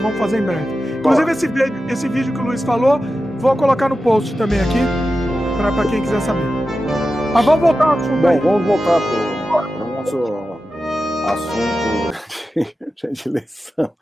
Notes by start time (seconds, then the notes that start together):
Already playing: C2 C3 G3 C5
0.03 C3
0.09 G4
0.17 C3
0.25 C3
0.32 C3
0.40 C3
0.47 C3 G3 E4 G4
0.55 C3
0.63 C3
0.70 C3
0.78 C3
0.85 C3
0.93 C3
1.01 C3
1.08 C3 G4
1.15 C3
1.23 C3 E4
1.28 C2 C3 G3 C4
1.38 C3
1.46 C3
1.54 C3
1.61 C3
1.70 C3
1.77 C3
1.85 C3
1.93 C3
2.01 C3
2.09 C3
2.17 C3
2.24 C3
2.33 C3
2.40 C3
2.48 C3
2.56 C3
2.63 C3
2.71 C3
2.79 C3
2.86 C3
2.94 C3
3.01 C3
3.09 C3
3.17 C3
3.24 C3
3.32 C3
3.40 C3
3.47 C3
3.55 C3
3.63 C3
3.71 C3
3.78 C3
3.86 C3
3.93 C3
4.02 C3
4.09 C3
4.17 C3
4.25 C3
4.33 C3
4.41 C3
4.49 F2 F3 F4 F5, concert bass drum, crash
5.28 C2 C3 C4 C5
6.06 C2 C3 C4 C5
6.66 A1 A2 A3 A4
6.85 D2 D3 D4 D5
7.62 C2 C3 C4 C5
8.40 G#1 G#2 G#3 G#4
10.69 D#2 F3 G3 D#4 D#5
11.47 A#3 A#4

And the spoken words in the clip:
Vamos fazer em breve. Inclusive, esse vídeo, esse vídeo que o Luiz falou, vou colocar no post também aqui, para quem quiser saber. Mas vamos voltar ao assunto Bom, aí. Vamos voltar para o nosso assunto de, de eleição.